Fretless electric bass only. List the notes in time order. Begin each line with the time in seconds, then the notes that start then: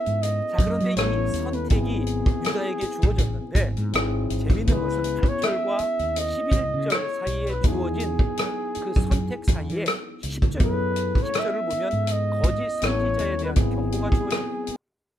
0.07 G#2
0.59 F#2
0.81 F#3
0.96 A1
1.34 D#2
1.71 G#1
2.82 muted fretless electric bass stroke
3.04 A1
3.55 G#1
3.77 G#2
3.93 G#1
4.30 G#1
4.68 C#2
5.80 muted fretless electric bass stroke
6.00 D#2
6.52 C#2
6.74 C#3
7.27 B1
7.64 E2
8.77 muted fretless electric bass stroke
8.97 F#2
9.48 E2
9.70 E3
10.24 C#2
10.61 F#2
11.72 muted fretless electric bass stroke
11.93 G#2
12.83 A1
13.20 D#2
13.57 G#1
14.68 muted fretless electric bass stroke